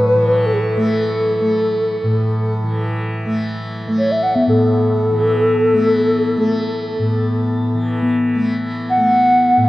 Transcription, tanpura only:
Already playing: A2 E3 A3
0.15 E3
0.77 A3
1.40 A3
2.03 A2
2.64 E3
3.26 A3
3.88 A3
4.47 A2
5.10 E3
5.73 A3
6.37 A3
6.99 A2
7.74 E3
8.35 A3
8.97 A3
9.57 A2

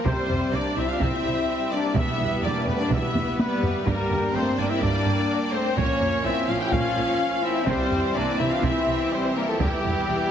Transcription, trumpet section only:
0.05 C5
0.53 D5
0.77 E5
0.90 F5
1.01 E5
1.72 D5
1.96 E5
2.44 D5
2.68 B4
2.80 D5
2.91 E5
3.39 B4
3.86 A#4
4.34 C5
4.57 D5
4.69 E5
4.80 D5
5.52 C5
5.76 C#5
6.24 E5
6.47 F5
6.60 G5
6.71 F5
7.44 E5
7.68 C5
8.15 D5
8.39 E5
8.50 F5
8.62 E5
9.11 C5
9.35 A#4
9.47 A4
9.59 G4

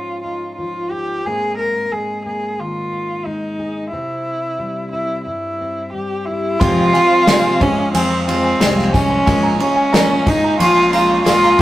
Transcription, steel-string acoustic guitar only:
Already playing: G#2 F3 C#4 D#4 G#4
0.24 D#4
0.59 F3
0.92 F4
1.25 G#2 G#3 A#3 C4
1.92 G#3
2.26 A#3
2.58 D#3
2.92 C4
3.26 G#3
3.59 G#4
3.93 C3 C4
4.59 G3
4.93 C4
5.26 G2
5.61 C4
5.93 G3
6.28 G4

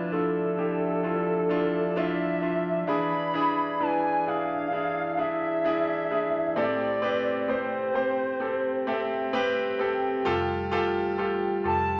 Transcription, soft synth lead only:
Already playing: B4
0.13 A4
1.97 E5
2.89 B5
3.82 G#5
4.28 F5
5.20 E5
6.58 D5
7.51 C5
11.67 A5

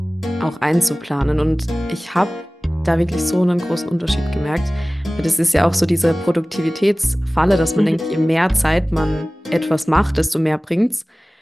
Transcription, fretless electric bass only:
Already playing: F#2
1.21 A#1
2.64 D#2
4.08 C#2
4.57 C#2
5.55 F#2
7.03 B1
8.50 G#1
9.95 C#2

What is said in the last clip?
auch einzuplanen. Und ich habe da wirklich so einen großen Unterschied gemerkt, weil das ist ja auch so diese Produktivitätsfalle, dass man Mhm. denkt, je mehr Zeit man etwas macht, desto mehr bringt's.